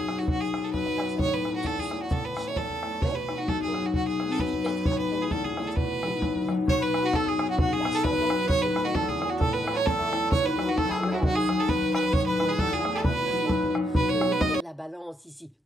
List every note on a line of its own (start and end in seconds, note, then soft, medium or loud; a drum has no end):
0.00 0.33 F#2 medium
0.00 0.20 G#4 medium
0.08 0.53 B3 soft
0.08 0.53 C#4 soft
0.08 0.54 D#4 soft
0.08 bodhran medium
0.19 0.28 F#4 medium
0.27 0.78 B2 medium
0.27 0.42 F#4 medium
0.27 bodhran medium
0.41 0.66 G#4 medium
0.53 0.99 B3 soft
0.53 1.00 C#4 soft
0.53 1.00 D#4 soft
0.53 bodhran medium
0.64 0.73 A4 medium
0.73 1.24 F#2 medium
0.73 1.16 B4 medium
0.73 bodhran medium
0.87 bodhran soft
1.00 3.27 B3 soft
1.00 1.45 C#4 soft
1.00 1.52 D#4 soft
1.00 bodhran soft
1.19 1.70 A2 medium
1.19 1.35 C#5 loud
1.19 bodhran medium
1.34 1.55 B4 medium
1.45 1.90 A3 soft
1.45 1.90 C#4 soft
1.45 1.91 E4 soft
1.45 bodhran soft
1.56 1.68 F#4 medium
1.64 2.16 E2 medium
1.64 1.81 A4 medium
1.64 bodhran medium
1.78 2.02 G#4 medium
1.78 bodhran soft
1.90 2.36 A3 soft
1.90 2.37 C#4 soft
1.90 2.37 E4 soft
1.90 bodhran medium
2.03 2.13 F#4 medium
2.10 2.61 A2 medium
2.10 2.26 A4 medium
2.10 bodhran medium
2.25 2.49 B4 medium
2.36 2.82 A3 soft
2.36 2.82 C#4 soft
2.36 2.83 E4 soft
2.36 bodhran medium
2.48 2.59 C#5 medium
2.56 3.07 E2 medium
2.56 3.04 A4 medium
2.56 bodhran medium
2.69 bodhran soft
2.83 5.11 A3 soft
2.83 3.28 C#4 soft
2.83 3.34 E4 medium
2.83 bodhran medium
3.02 3.53 B2 medium
3.02 3.16 C#5 medium
3.02 bodhran medium
3.15 3.39 B4 medium
3.28 3.73 B3 soft
3.28 3.73 C#4 soft
3.28 3.73 D#4 soft
3.28 bodhran soft
3.38 3.50 F#4 medium
3.47 3.99 F#2 medium
3.47 3.61 A4 medium
3.47 bodhran medium
3.61 3.87 G#4 medium
3.61 bodhran soft
3.73 4.19 B3 soft
3.73 4.20 C#4 soft
3.73 4.20 D#4 soft
3.73 bodhran soft
3.86 3.95 F#4 medium
3.93 4.44 B2 medium
3.93 4.07 F#4 medium
3.93 bodhran medium
4.08 4.33 G#4 medium
4.20 4.66 B3 soft
4.20 4.66 C#4 soft
4.20 4.67 D#4 soft
4.20 bodhran soft
4.32 4.42 A4 medium
4.39 4.90 F#2 medium
4.39 4.87 B4 medium
4.39 bodhran medium
4.52 bodhran soft
4.66 6.03 B3 soft
4.66 5.12 C#4 soft
4.66 5.19 D#4 soft
4.66 bodhran medium
4.85 5.36 A2 medium
4.85 4.98 C#5 loud
4.85 bodhran medium
4.98 5.23 B4 medium
5.12 5.56 A3 soft
5.12 5.57 C#4 soft
5.12 5.57 E4 soft
5.22 5.33 G#4 medium
5.31 5.81 E2 medium
5.31 5.46 A4 medium
5.31 bodhran medium
5.44 5.69 G#4 medium
5.44 bodhran soft
5.57 8.74 A3 soft
5.57 6.93 C#4 soft
5.57 6.10 E4 medium
5.57 bodhran medium
5.67 5.78 A4 medium
5.77 6.27 B2 medium
5.77 6.48 B4 medium
5.77 bodhran medium
6.03 6.47 F#3 soft
6.03 6.48 B3 soft
6.03 6.48 D#4 soft
6.03 bodhran medium
6.22 6.73 F#2 medium
6.22 bodhran medium
6.35 bodhran soft
6.48 6.72 F#3 soft
6.48 6.92 B3 soft
6.48 6.93 D#4 medium
6.48 bodhran soft
6.67 7.18 B2 medium
6.67 6.79 C#5 medium
6.67 6.84 C#5 loud
6.67 bodhran medium
6.80 7.04 B4 medium
6.80 7.07 B4 loud
6.93 7.38 B3 soft
6.93 7.39 C#4 soft
6.93 7.39 D#4 soft
6.93 bodhran medium
7.02 7.13 F#4 medium
7.02 7.17 F#4 medium
7.13 7.64 F#2 medium
7.13 7.25 A4 medium
7.13 7.30 A4 medium
7.13 bodhran medium
7.26 7.47 G#4 medium
7.26 7.50 G#4 medium
7.26 bodhran soft
7.38 7.83 B3 soft
7.38 7.83 C#4 soft
7.38 7.84 D#4 medium
7.38 bodhran medium
7.49 7.57 F#4 medium
7.49 7.58 F#4 medium
7.58 8.09 B2 medium
7.58 7.71 F#4 medium
7.58 7.74 F#4 medium
7.58 bodhran medium
7.72 7.93 G#4 medium
7.72 7.96 G#4 medium
7.83 8.29 B3 soft
7.83 8.29 C#4 soft
7.83 8.29 D#4 soft
7.83 bodhran medium
7.94 8.03 A4 medium
7.94 8.05 A4 medium
8.03 8.55 F#2 medium
8.03 8.48 B4 loud
8.03 8.51 B4 medium
8.03 bodhran medium
8.17 bodhran soft
8.29 11.40 B3 medium
8.29 8.75 C#4 soft
8.29 8.81 D#4 medium
8.29 bodhran medium
8.49 9.00 A2 medium
8.49 8.63 C#5 loud
8.49 bodhran medium
8.62 8.86 B4 loud
8.62 8.84 B4 medium
8.74 9.19 A3 soft
8.74 9.20 C#4 soft
8.74 9.20 E4 medium
8.74 bodhran medium
8.85 8.95 F#4 medium
8.85 8.96 F#4 medium
8.93 9.45 E2 medium
8.93 9.10 A4 medium
8.93 9.09 A4 medium
8.93 bodhran medium
9.08 9.29 G#4 medium
9.08 9.31 G#4 medium
9.08 bodhran soft
9.19 9.65 A3 soft
9.19 9.65 C#4 soft
9.19 9.66 E4 medium
9.19 bodhran medium
9.30 9.38 F#4 medium
9.30 9.40 F#4 medium
9.39 9.91 A2 medium
9.39 9.54 A4 medium
9.39 bodhran medium
9.53 9.78 B4 medium
9.53 9.74 B4 medium
9.65 10.12 A3 soft
9.65 10.12 C#4 soft
9.65 10.13 E4 medium
9.65 bodhran medium
9.75 9.86 C#5 medium
9.75 9.88 C#5 loud
9.85 10.36 E2 medium
9.85 10.32 A4 medium
9.85 10.31 A4 loud
9.85 bodhran medium
10.00 bodhran soft
10.12 12.39 A3 soft
10.12 10.57 C#4 soft
10.12 10.37 E4 medium
10.12 bodhran medium
10.31 10.75 D#2 medium
10.31 10.45 C#5 medium
10.31 10.47 C#5 loud
10.31 bodhran medium
10.44 10.68 B4 medium
10.44 10.70 B4 medium
10.57 11.01 F#3 soft
10.57 11.02 C#4 soft
10.57 11.03 D#4 soft
10.57 bodhran medium
10.66 10.76 F#4 medium
10.66 10.79 F#4 medium
10.76 11.20 D#2 medium
10.76 11.14 A4 medium
10.76 10.92 A4 loud
10.76 bodhran medium
10.91 11.13 G#4 medium
10.91 bodhran soft
11.02 11.48 F#3 medium
11.02 11.49 C#4 medium
11.02 11.50 D#4 medium
11.02 bodhran medium
11.11 11.16 E4 medium
11.11 11.20 F#4 medium
11.11 11.23 F#4 medium
11.22 11.67 D#2 medium
11.22 11.34 F#4 medium
11.22 11.37 F#4 loud
11.22 bodhran medium
11.36 11.69 G#4 medium
11.36 11.61 G#4 medium
11.49 11.93 F#3 soft
11.49 11.94 C#4 soft
11.49 11.94 D#4 medium
11.49 bodhran medium
11.60 11.70 A4 medium
11.68 12.18 D#2 medium
11.68 11.92 B4 medium
11.68 11.93 B4 medium
11.68 bodhran medium
11.82 bodhran soft
11.93 12.18 F#3 soft
11.93 12.40 C#4 soft
11.93 12.47 D#4 medium
11.93 12.13 B4 medium
11.93 12.15 B4 medium
11.93 bodhran medium
12.13 12.64 A2 medium
12.13 12.26 C#5 loud
12.13 12.19 C#5 medium
12.13 bodhran medium
12.26 12.50 B4 medium
12.26 12.60 B4 medium
12.39 12.83 A3 soft
12.39 12.84 C#4 soft
12.39 12.85 E4 medium
12.39 bodhran medium
12.49 12.61 G#4 medium
12.58 13.09 E2 medium
12.58 12.72 A4 medium
12.58 12.74 A4 loud
12.58 bodhran medium
12.72 12.96 G#4 medium
12.72 12.97 G#4 medium
12.72 bodhran soft
12.84 14.60 A3 medium
12.84 14.60 C#4 soft
12.84 13.36 E4 medium
12.84 bodhran medium
12.94 13.05 A4 medium
12.94 13.04 A4 medium
13.04 13.55 B2 medium
13.04 13.24 B4 medium
13.04 13.72 B4 medium
13.04 bodhran medium
13.26 13.74 F#3 soft
13.26 13.31 C#5 soft
13.30 13.75 B3 soft
13.30 13.76 D#4 medium
13.30 13.45 B4 medium
13.46 14.00 F#2 medium
13.46 13.50 A4 soft
13.46 13.74 B4 medium
13.46 bodhran medium
13.63 bodhran soft
13.75 14.00 F#3 medium
13.75 14.21 B3 soft
13.75 14.21 D#4 medium
13.75 bodhran medium
13.95 14.46 B2 medium
13.95 14.09 B4 medium
13.95 14.11 B4 medium
13.95 bodhran medium
14.08 14.32 C#5 medium
14.08 14.33 C#5 medium
14.20 14.60 F#3 soft
14.20 14.60 B3 soft
14.20 14.60 D#4 soft
14.20 bodhran medium
14.31 14.41 B4 medium
14.31 14.43 B4 medium
14.40 14.60 F#2 medium
14.40 14.53 D#5 medium
14.40 14.56 D#5 medium
14.40 bodhran medium
14.54 14.60 C#5 medium